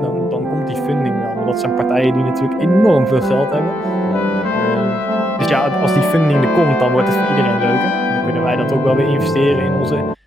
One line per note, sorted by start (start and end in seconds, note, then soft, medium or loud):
0.00 0.11 D3 medium
0.00 0.42 A4 medium
0.12 0.26 F3 medium
0.43 0.75 C4 medium
0.43 0.73 G4 medium
0.74 1.04 B3 medium
0.74 1.35 G4 medium
1.05 1.19 G3 medium
1.35 1.49 A3 medium
1.35 1.97 F4 medium
1.67 1.99 B3 medium
1.97 2.61 C4 medium
1.97 2.59 E4 medium
2.59 2.90 G3 medium
2.59 3.23 C5 medium
2.90 3.04 A3 medium
3.21 3.35 G3 medium
3.21 3.82 G4 medium
3.21 3.54 B4 medium
3.52 3.67 E3 medium
3.52 4.13 A4 medium
3.83 4.16 F#3 medium
3.83 4.15 E4 medium
4.13 4.45 G3 medium
4.13 4.44 D4 medium
4.13 4.44 B4 medium
4.44 4.84 A3 medium
4.44 4.75 A3 medium
4.44 4.75 C5 medium
4.76 4.90 G3 medium
4.76 5.38 E5 medium
5.07 5.22 A3 medium
5.07 5.36 C4 medium
5.39 5.53 E3 medium
5.39 5.53 G4 medium
5.39 5.70 D5 medium
5.70 6.10 F#3 medium
5.70 6.03 F#4 medium
5.70 6.32 D5 medium
6.01 6.33 D4 medium
6.33 6.63 A3 medium
6.33 6.64 E4 medium
6.33 6.95 C5 medium
6.65 6.79 A3 medium
6.65 6.96 F#4 medium
6.96 7.27 G3 medium
6.96 7.58 G4 medium
6.96 7.58 B4 medium
7.27 7.60 G3 medium
7.59 7.91 B3 medium
7.59 7.90 D4 medium
7.59 8.22 G5 medium
7.91 8.22 B3 medium
7.91 8.22 E4 medium
8.22 8.52 A2 medium
8.22 8.52 E3 medium
8.22 8.82 E4 medium
8.22 10.15 C5 medium
8.54 8.86 B2 medium
8.54 9.17 D3 medium
8.86 9.18 A2 medium
8.86 9.48 A4 medium
9.18 9.32 G2 medium
9.18 9.32 E3 medium
9.49 10.11 F#2 medium
9.49 9.80 F#3 medium
9.49 10.15 D4 medium
9.82 10.15 A3 medium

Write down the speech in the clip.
dan, dan komt die funding wel. Want dat zijn partijen die natuurlijk enorm veel geld hebben. 100%. Um, ehm, dus ja, als die funding er komt, dan wordt het voor iedereen leuker. En dan kunnen wij dat ook wel weer investeren in onze